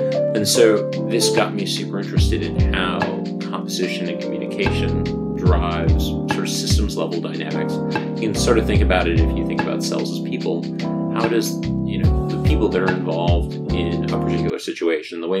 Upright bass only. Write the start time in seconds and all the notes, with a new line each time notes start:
2.17 G1
4.65 E1
5.06 C#2
5.46 D#2
8.35 C2
11.64 C2
12.04 D2
13.69 D#2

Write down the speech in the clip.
And so this got me super interested in how composition and communication drives sort of systems level dynamics. You can sort of think about it if you think about cells as people. How does you know the people that are involved in a particular situation, the way